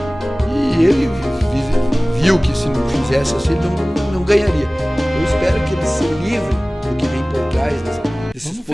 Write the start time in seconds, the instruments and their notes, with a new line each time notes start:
Already playing: fingered electric bass F#1, grand piano C3, tenor saxophone G#3, saxophone section D#4 E4 G#4, string section A#5 C6 E6
0.20 tenor saxophone G#3, grand piano A#3 E4 G#4 C5, closed hi-hat
0.39 fingered electric bass G#1, grand piano G#2, saxophone section C4 D#4 G#4, string section F5 D#6, kick, closed hi-hat
0.71 fingered electric bass A#1, grand piano C4 F4 G#4 D#5, closed hi-hat
0.90 fingered electric bass C2, tenor saxophone A#3, saxophone section D#4 F4 A#4, snare, closed hi-hat
1.22 grand piano C4 F4 G#4 D#5, closed hi-hat
1.41 fingered electric bass G#1, tenor saxophone G#3, saxophone section C4 D#4 G#4, kick, closed hi-hat
1.57 snare
1.73 tenor saxophone G#3, grand piano C4 F4 G#4 C5, closed hi-hat
1.92 fingered electric bass A#1, tenor saxophone A#3, saxophone section A#4, snare, closed hi-hat
2.22 fingered electric bass G#1, tenor saxophone G3, grand piano C4 F4 G#4 D#5, saxophone section G4, snare, closed hi-hat
2.42 fingered electric bass A#1, grand piano A#2, tenor saxophone G#3, saxophone section D4 F4 G#4, string section F5 A#5 D6, kick, closed hi-hat
2.74 fingered electric bass C2, grand piano A#3 F4 G#4 D5, tenor saxophone A#3, closed hi-hat
2.94 fingered electric bass D2, tenor saxophone C4, saxophone section F4 G#4 C5, snare, closed hi-hat
3.26 grand piano A#3 F4 G#4 D5, closed hi-hat
3.45 fingered electric bass D#2, grand piano D#3, tenor saxophone A#3, saxophone section C#4 F4 A#4, string section C#6 D#6, kick, closed hi-hat
3.61 snare
3.77 tenor saxophone G#3, grand piano C#4 F4 G#4 D#5, saxophone section G#4, closed hi-hat
3.96 fingered electric bass C#2, tenor saxophone G#3, saxophone section G#4, snare, closed hi-hat
4.28 grand piano C#4 F4 G#4 D#5, snare, closed hi-hat
4.46 fingered electric bass D#2, grand piano D#3, tenor saxophone C4, saxophone section D#4 G#4 C5, string section D#5 G#5 C6, kick, closed hi-hat
4.78 fingered electric bass C2, grand piano C4 D#4 G#4 D#5, closed hi-hat
4.98 fingered electric bass D#2, snare, closed hi-hat
5.30 grand piano C4 D#4 G#4 D#5, kick, closed hi-hat
5.49 fingered electric bass D#2, grand piano D#3, string section G5 A#5, kick, closed hi-hat
5.65 snare
5.81 fingered electric bass C#2, grand piano A#3 D#4 G4 D#5, closed hi-hat
6.00 fingered electric bass G1, tenor saxophone A#3, saxophone section A#4, snare, closed hi-hat
6.32 tenor saxophone G3, grand piano A#3 D#4 G4 D#5, saxophone section G4, snare, closed hi-hat
6.51 fingered electric bass G#1, grand piano G#2, tenor saxophone G#3, saxophone section C4 F4 G#4, string section F5 G#5 C6, kick, closed hi-hat
6.82 fingered electric bass C2, grand piano C4 F4 G#4 D#5, closed hi-hat
7.02 fingered electric bass D#2, tenor saxophone C4, saxophone section D#4 F4 C5, snare, closed hi-hat
7.33 tenor saxophone C4, grand piano C4 F4 G#4 D#5, closed hi-hat
7.52 fingered electric bass F1, tenor saxophone A#3, saxophone section D#4 F#4 A#4, string section F#5 A5, kick, closed hi-hat
7.69 snare
7.85 grand piano D#4 F#4 A4 F5, closed hi-hat
8.00 tenor saxophone G#3 A3
8.05 fingered electric bass A1, saxophone section C4 D#4 A4, snare, closed hi-hat